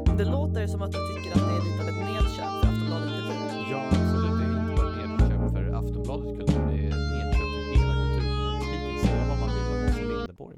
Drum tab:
HH |x-xx-xx-xx-x|x-xx-xx-xx-x|
SD |---o-----o--|---o-----o--|
BD |o----oo----o|o----oo----o|